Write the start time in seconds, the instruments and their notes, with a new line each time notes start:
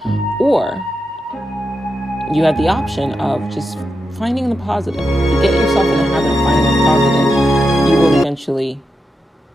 0.05 double bass section G#1, cello section G#2, flute section A#5
1.32 cello section C2, viola section C4, violin section G#4 D#5, flute section G#5
2.57 double bass section D#2, cello section G#2
3.77 cello section F#2, viola section C4, violin section G#4 D#5
4.95 double bass section C#2, tuba C#2, french horn section C#3, cello section C#3, trombone section F3 C#4, bassoon F3, clarinet G#4, viola section A#4, trumpet C#5, violin section C#5 C#6, flute section C#5
6.17 tuba C#2, double bass section C#2, cello section C#3, french horn section A#3, viola section G#4, violin section A#5 A#6, flute section A#5
7.32 double bass section C#2, tuba C#2, cello section C#3, french horn section G#3, viola section F4, violin section G#5 G#6, flute section G#5
8.14 french horn section F3, flute section F5, violin section F5 F6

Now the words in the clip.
Or you have the option of just finding the positive. You get yourself in the habit of finding the positive, you will eventually